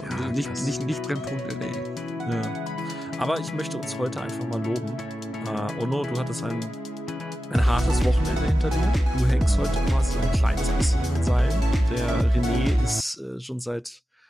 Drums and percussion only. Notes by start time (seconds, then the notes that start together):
0.11 closed hi-hat
0.23 closed hi-hat
0.34 closed hi-hat
0.46 closed hi-hat
0.57 closed hi-hat
0.69 closed hi-hat
0.81 closed hi-hat
0.92 closed hi-hat
1.04 closed hi-hat
1.15 closed hi-hat
1.27 closed hi-hat
1.39 closed hi-hat
1.50 closed hi-hat
1.62 closed hi-hat
1.73 closed hi-hat
1.85 closed hi-hat
1.97 closed hi-hat
2.08 closed hi-hat
2.20 closed hi-hat
2.32 closed hi-hat
2.43 closed hi-hat
2.55 closed hi-hat
2.67 closed hi-hat
2.78 closed hi-hat
2.90 closed hi-hat
3.01 closed hi-hat
3.13 closed hi-hat
3.25 closed hi-hat
3.36 closed hi-hat
3.48 closed hi-hat
3.59 closed hi-hat
3.71 closed hi-hat
3.83 closed hi-hat
3.94 closed hi-hat
4.06 closed hi-hat
4.18 closed hi-hat
4.29 closed hi-hat
4.41 closed hi-hat
4.53 closed hi-hat
4.64 closed hi-hat
4.76 closed hi-hat
4.87 closed hi-hat
4.99 closed hi-hat
5.11 closed hi-hat
5.22 closed hi-hat
5.34 closed hi-hat
5.46 closed hi-hat
5.57 closed hi-hat
5.69 closed hi-hat
5.81 closed hi-hat
5.92 closed hi-hat
6.04 closed hi-hat
6.15 closed hi-hat
6.27 closed hi-hat
6.39 closed hi-hat
6.50 closed hi-hat
6.62 closed hi-hat
6.73 closed hi-hat
6.85 closed hi-hat
6.97 closed hi-hat
7.08 closed hi-hat
7.20 closed hi-hat
7.32 closed hi-hat
7.43 closed hi-hat
7.55 kick, closed hi-hat, crash, shaker
7.67 cross-stick, open hi-hat
7.78 open hi-hat, shaker
7.90 closed hi-hat, shaker
8.01 kick, snare, closed hi-hat, shaker
8.13 closed hi-hat, shaker
8.25 open hi-hat, shaker
8.37 closed hi-hat, shaker
8.48 kick, closed hi-hat, shaker
8.60 closed hi-hat
8.71 open hi-hat, shaker
8.83 cross-stick, closed hi-hat, shaker
8.94 kick, snare, closed hi-hat, shaker
9.06 closed hi-hat
9.18 open hi-hat, shaker
9.29 cross-stick, closed hi-hat, shaker
9.41 kick, closed hi-hat, shaker
9.53 closed hi-hat
9.64 open hi-hat, shaker
9.76 closed hi-hat, shaker
9.87 kick, snare, closed hi-hat, shaker
9.99 closed hi-hat, shaker
10.11 open hi-hat, shaker
10.23 closed hi-hat, shaker
10.34 kick, closed hi-hat, shaker
10.46 open hi-hat
10.57 open hi-hat, shaker
10.69 cross-stick, snare, closed hi-hat, shaker
10.80 kick, snare, closed hi-hat, shaker
10.92 closed hi-hat
11.04 open hi-hat, shaker
11.15 cross-stick, closed hi-hat, shaker
11.27 kick, closed hi-hat, shaker
11.39 cross-stick, open hi-hat
11.50 open hi-hat, shaker
11.62 closed hi-hat, shaker
11.73 kick, snare, closed hi-hat, shaker
11.85 closed hi-hat, shaker
11.97 open hi-hat, shaker
12.08 closed hi-hat, shaker
12.20 kick, closed hi-hat, shaker
12.32 closed hi-hat
12.43 open hi-hat, shaker
12.55 cross-stick, closed hi-hat, shaker
12.66 kick, snare, closed hi-hat, shaker
12.78 closed hi-hat
12.90 open hi-hat, shaker